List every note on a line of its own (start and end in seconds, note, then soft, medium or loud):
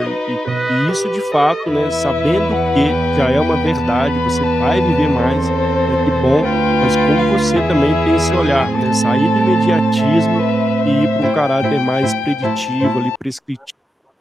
0.00 0.31 B2 soft
0.00 0.47 D#5 soft
0.05 0.47 D#4 soft
0.05 0.50 B4 soft
0.47 1.55 B2 soft
0.47 0.90 B4 soft
0.47 0.89 D#5 soft
0.89 1.33 G4 soft
0.89 1.34 B4 soft
1.31 1.71 A4 soft
1.31 1.71 D#5 soft
1.70 4.01 E2 soft
1.70 2.90 E4 soft
1.70 4.02 B4 soft
1.70 2.53 E5 medium
2.51 2.88 F#5 soft
2.89 5.19 B3 soft
2.89 3.68 G5 medium
3.66 4.06 A5 soft
4.04 6.40 E2 soft
4.04 5.20 B4 soft
4.04 4.44 B5 medium
4.43 5.20 A5 medium
5.19 6.46 C4 soft
5.19 6.45 A4 soft
5.19 6.43 C5 medium
6.43 7.57 D2 soft
6.43 7.59 F4 soft
6.43 7.58 B4 soft
6.43 7.20 G5 medium
7.18 7.57 F5 medium
7.56 8.73 E2 soft
7.56 8.74 E4 soft
7.56 8.75 G#4 soft
7.56 8.35 E5 medium
8.34 8.74 G#5 medium
8.74 10.97 A2 soft
8.74 10.98 C4 soft
8.74 9.90 A4 soft
8.74 9.96 A5 medium
9.98 10.41 A4 soft
9.98 11.24 E5 soft
10.39 10.82 B4 soft
10.81 11.22 C5 soft
11.22 11.30 A2 soft
11.22 11.31 E4 soft
11.22 11.31 C5 soft
11.22 12.45 G5 medium
11.62 11.70 A2 soft
11.62 11.72 E4 soft
11.62 11.71 C5 soft
12.02 12.10 A2 soft
12.02 12.11 E4 soft
12.02 12.10 C5 soft
12.42 12.51 A2 soft
12.42 12.52 E4 soft
12.42 12.50 C5 soft
12.42 13.16 A5 medium
12.80 12.90 A2 soft
12.80 12.92 E4 soft
12.80 12.88 C5 soft